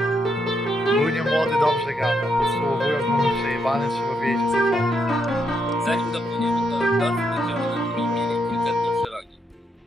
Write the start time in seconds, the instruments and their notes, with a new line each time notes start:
Already playing: tanpura A#2 F3 A#3, sitar G4
0.25 sitar A4
0.37 tanpura F3
0.46 sitar A4
0.66 sitar G4
0.85 sitar A4
0.91 tanpura A#3
1.26 sitar C5
1.44 tanpura A#3, sitar A#4
1.66 sitar A4
1.83 sitar A#4
2.00 tanpura A#2, sitar C5
2.23 sitar A#4
2.42 sitar A4
2.55 tanpura F3
2.61 sitar A#4
2.80 sitar C5
2.99 sitar A#4
3.07 tanpura A#3
3.18 tanpura F3, sitar A4 A#4
3.39 sitar A#4
3.58 sitar A#4
3.73 tanpura A#3, sitar A#4
3.97 sitar A#4
4.17 sitar A#4
4.26 tanpura A#3
4.34 sitar A#4
4.54 sitar G4
4.72 sitar F4
4.78 tanpura A#2
4.92 sitar E4
5.09 sitar D4
5.28 sitar C4
5.33 tanpura F3
5.48 sitar D4
5.68 sitar A#4
5.86 tanpura A#3, sitar A#4
6.06 sitar A#4
6.26 sitar A#4
6.39 tanpura A#3
6.43 sitar A#4
6.62 sitar A#4
6.80 sitar G4
6.91 tanpura A#2
6.99 sitar F4
7.17 sitar E4
7.37 sitar D4
7.44 tanpura F3
7.56 sitar C4
7.76 sitar D4
7.94 tanpura A#3, sitar A#4
8.12 sitar A#4
8.30 sitar A#4
8.49 tanpura A#3, sitar A#4
8.69 sitar A#4
8.87 sitar A#4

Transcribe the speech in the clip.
Ogólnie młody dobrze gada. Podsumowując, mamy przejebane, trzeba wiedzieć o co chodzi. Zanim dopłyniemy do Dorfu, będziemy nad nimi mieli kilka dni przewagi.